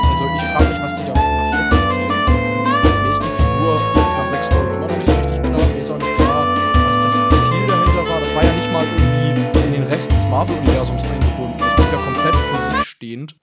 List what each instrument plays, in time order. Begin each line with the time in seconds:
Already playing: harmonica B5
0.03 upright bass E2, clean electric guitar G2 E3, kick, snare, closed hi-hat
0.40 clean electric guitar G2 E3, harmonica G5, snare, closed hi-hat
0.59 upright bass F2, clean electric guitar G2 D3, harmonica F5, kick, snare, closed hi-hat
0.97 clean electric guitar G2 D3, snare, closed hi-hat
1.15 upright bass D2, clean electric guitar D3 A3, harmonica A5, kick, snare, closed hi-hat
1.52 clean electric guitar D3 A3, harmonica F#5, snare, closed hi-hat
1.71 upright bass F#2, clean electric guitar D3 B3, harmonica D5, kick, snare, closed hi-hat
1.92 harmonica C5
2.09 clean electric guitar D3 A3, harmonica D5, snare, closed hi-hat
2.27 upright bass A2, clean electric guitar D3 B3, harmonica C5, kick, snare, closed hi-hat
2.64 clean electric guitar D3 B3, harmonica D5, snare, closed hi-hat
2.82 upright bass G1, clean electric guitar D3 A3, kick, snare, closed hi-hat
3.20 clean electric guitar D3 A3, harmonica C#5, snare, closed hi-hat
3.39 upright bass A1, clean electric guitar A2 E3, kick, snare, closed hi-hat
3.76 clean electric guitar A2 E3, snare, closed hi-hat
3.94 upright bass E2, clean electric guitar A2 F#3, upright piano A5, kick, snare, closed hi-hat
4.14 upright piano G5
4.32 clean electric guitar A2 E3, upright piano F5, snare, closed hi-hat
4.51 upright bass F#2, clean electric guitar A2 F#3, upright piano C5, kick, snare, closed hi-hat
4.69 upright piano A4
4.88 clean electric guitar A2 F#3, upright piano G4, snare, closed hi-hat
5.06 upright bass C#2, clean electric guitar A2 E3, upright piano F4 A4, kick, snare, closed hi-hat
5.44 clean electric guitar A2 E3, high tom
5.57 snare
5.62 upright bass D2, clean electric guitar D3 A3, kick, snare, ride
6.00 clean electric guitar D3 A3, harmonica C5, snare, ride
6.18 upright bass F#2, clean electric guitar D3 B3, harmonica D5, kick, snare, ride
6.56 clean electric guitar D3 A3, snare, ride
6.74 upright bass A2, clean electric guitar D3 B3, kick, snare, ride
7.12 clean electric guitar D3 B3, snare, ride
7.30 upright bass B2, clean electric guitar D3 A3, harmonica D5, kick, snare, ride
7.51 harmonica C5
7.68 clean electric guitar D3 A3, harmonica D5, snare, ride
7.86 upright bass D2, clean electric guitar D3 A3, harmonica C5, kick, snare, ride
8.06 harmonica A4
8.24 clean electric guitar D3 A3, snare, ride
8.42 upright bass A2, clean electric guitar D3 B3, kick, snare, ride
8.80 clean electric guitar D3 A3, snare, ride
8.98 upright bass B2, clean electric guitar D3 B3, kick, snare, ride
9.36 clean electric guitar D3 B3, snare, ride
9.54 upright bass C3, clean electric guitar D3 A3, kick, snare, ride
9.91 clean electric guitar D3 A3, snare, ride
10.10 upright bass G1, clean electric guitar G2 D3, kick, snare, ride
10.47 clean electric guitar G2 D3, snare, ride
10.65 upright bass B1, clean electric guitar G2 E3, kick, snare, ride
11.03 clean electric guitar G2 D3, snare, ride
11.21 upright bass D2, clean electric guitar G2 E3, kick, snare, ride
11.59 clean electric guitar G2 E3, harmonica D5, snare, ride
11.77 upright bass E2, clean electric guitar G2 D3, harmonica B4, kick, snare, ride
11.99 harmonica G4
12.14 clean electric guitar G2 D3, snare, ride
12.18 harmonica D5
12.33 upright bass D2, clean electric guitar D3 A3, harmonica B4, kick, snare, ride
12.56 harmonica F#4
12.70 clean electric guitar D3 A3, harmonica D5, snare, ride